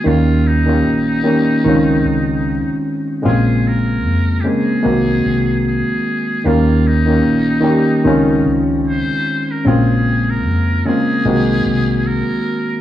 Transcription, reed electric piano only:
X:1
M:4/4
L:1/16
Q:"Swing 16ths" 1/4=75
K:Bbm
V:1 name="Reed electric piano"
[E,=G,B,DF]2 z [E,G,B,DF]2 z [E,G,B,DE]2 [E,A,CDF]6 z2 | [D,A,B,CF]4 z2 [D,A,B,CA]2 [E,A,B,CG]6 z2 | [E,=G,B,DF]2 z [E,G,B,DF]2 z [E,G,B,D=G]2 [E,A,CDF]6 z2 | [D,A,B,CF]4 z2 [D,A,B,CF]2 [E,A,B,CG]6 z2 |]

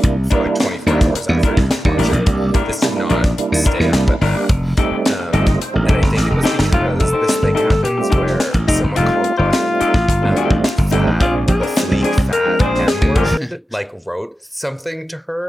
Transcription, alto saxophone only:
X:1
M:4/4
L:1/16
Q:1/4=108
K:F
V:1 name="Alto saxophone"
z16 | z16 | z16 | F2 A4 A2 G4 z2 _E2 |
F3 F8- F3 z2 | F2 _A4 A2 B2 c2 A2 B2 |]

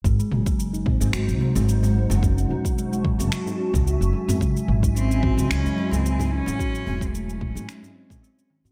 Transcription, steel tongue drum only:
X:1
M:4/4
L:1/16
Q:"Swing 16ths" 1/4=110
K:none
V:1 name="Steel tongue drum" clef=bass
^G, G, ^F, G, F, ^D ^B, B, ^F F, G, G, F, G, F, D | ^C C ^F ^F, ^G, G, F, G, z ^D C C F F, G, G, | ^F, ^G, F, ^D ^C C ^F F, G, G, F, G, F, D C C | ^F ^F, ^G, G, F, G, F, ^D ^C C ^B, G, B, C ^D, F |]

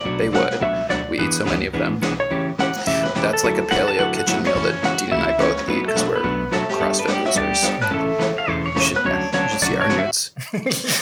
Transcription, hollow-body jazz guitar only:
X:1
M:4/4
L:1/8
Q:"Swing" 1/4=214
K:D
V:1 name="Hollow-body jazz guitar"
[B,,F,A,DF] z [B,,F,A,DF] z [B,,F,A,DF] z [B,,F,A,DF] z | [E,B,D^G] z [E,B,DG] z [E,B,DG] z [E,B,DG] z | [C,E,A,CG] z [C,E,A,CG] z [C,E,A,CG] z [C,E,A,CG] z | [D,F,A,EF] z [D,F,A,EF] z [D,F,A,EF] z [D,F,A,EF] z |
[C,E,A,CF] z [C,E,A,CF] z [C,E,A,CF] z [C,E,A,CF] z | [B,,F,A,DF] z [B,,F,A,DF] z [B,,F,A,DF] z [B,,F,A,DF] z | [G,B,DA] z [G,B,DA] z [G,B,DA] z [G,B,DA] z | [C,E,A,CA] z [C,E,A,CA] z [C,E,A,CA] z [C,E,A,CA] z |
[D,F,A,CF] z [D,F,A,CF] z [D,F,A,CF] z [D,F,A,CF] z |]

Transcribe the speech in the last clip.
They would. We eat so many of them. That's like a paleo kitchen meal that Dean and I both eat because we're CrossFit losers. You should, yeah, you should see our nudes.